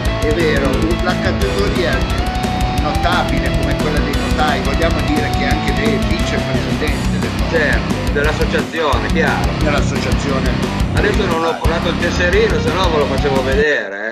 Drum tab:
CC |----------------|x---------------|----------------|x---------------|
RD |x-x-x-x-x-x-----|--x-x-x-x-x-x-x-|x-x-x-x-x-x-x-x-|--x-x-x-x-x-x-x-|
SD |----o-------o---|----o-------o---|----o-------o---|----o-------o---|
FT |--------------o-|----------------|----------------|----------------|
BD |o-oo--oooooo----|o-oo--oooooo--o-|o-oo--oooooo--o-|o-oo--oooooo--o-|

CC |----------------|x-x-x-x-x-x-x-x-|x-x-x-x-x-x-x-x-|x-x-x-x-x-x-x-x-|
RD |x-x-x-x---------|----------------|----------------|----------------|
SD |----o---o-o-o-o-|----o-------o---|----o-------o---|----o-------o---|
FT |----------------|----------------|----------------|----------------|
BD |o-oo--ooo-------|o-o---o---o---o-|o-o-----o-o---o-|o-o---o---o---o-|

CC |x-x-x-x-x-x-----|x-x-x-x-x-x-x-x-|
RD |----------------|----------------|
SD |----o-------o---|----o-------o---|
FT |--------------o-|----------------|
BD |o-o-----o-------|o-o---o---o---o-|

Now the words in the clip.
è vero, Mm. la categoria notabile come quella dei notai, vogliamo dire che anche lei è vicepresidente dell'ordine, Certo, dell'associazione, chiaro. dell'associazione. Adesso non ho notai. portato il tesserino, se no ve lo facevo vedere.